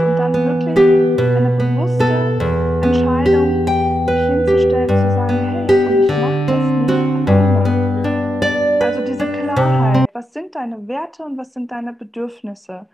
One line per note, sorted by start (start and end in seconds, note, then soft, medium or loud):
0.00 1.14 E3 medium
0.34 0.75 B3 medium
0.76 1.14 B3 medium
0.76 1.14 G4 medium
1.18 2.37 B2 medium
1.60 1.98 B3 medium
1.99 2.37 B3 medium
1.99 2.37 A4 medium
2.40 4.83 E2 medium
2.83 4.07 B3 medium
3.26 3.67 G4 medium
3.67 4.31 G5 medium
4.08 4.88 B4 medium
4.47 4.88 G4 medium
4.89 6.03 G2 medium
5.29 5.67 B3 medium
5.69 6.04 B3 medium
5.69 6.04 G4 medium
6.09 7.24 D3 medium
6.48 6.87 C4 medium
6.88 7.23 C4 medium
6.88 7.23 F#4 medium
7.27 9.53 G2 medium
7.65 8.79 B3 medium
8.04 9.18 D4 medium
8.42 9.03 D5 medium
8.81 9.58 B4 medium
9.20 9.58 D4 medium
9.56 10.06 C3 medium
9.94 10.06 C4 medium